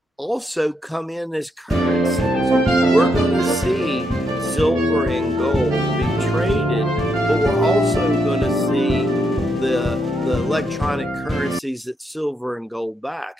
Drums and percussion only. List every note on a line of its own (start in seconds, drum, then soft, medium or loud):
1.71 concert bass drum medium
1.71 snare medium
1.71 crash medium
2.18 concert bass drum medium
2.18 snare medium
2.51 snare medium
2.67 concert bass drum medium
2.67 snare medium
2.98 snare medium
3.14 concert bass drum medium
3.14 snare medium
3.47 snare medium
3.62 concert bass drum medium
3.62 snare medium
3.62 crash soft
4.10 concert bass drum medium
4.10 snare medium
4.58 concert bass drum medium
4.58 snare medium
5.06 concert bass drum medium
5.06 snare medium
5.54 concert bass drum medium
5.54 snare medium
6.02 concert bass drum medium
6.02 snare medium
6.49 concert bass drum medium
6.49 snare medium
6.98 concert bass drum medium
6.98 snare medium
7.46 concert bass drum medium
7.46 snare medium
7.46 crash soft
7.94 concert bass drum medium
7.94 snare medium
8.42 concert bass drum medium
8.42 snare medium
8.90 concert bass drum medium
8.90 snare medium
9.38 concert bass drum medium
9.38 snare medium
9.85 concert bass drum medium
9.85 snare medium
10.33 concert bass drum medium
10.33 snare medium
10.81 concert bass drum medium
10.81 snare medium
11.29 concert bass drum medium
11.29 snare medium
11.29 crash soft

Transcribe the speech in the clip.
also come in as currencies. We're going to see silver and gold be traded, but we're also going to see the the electronic currencies that silver and gold back.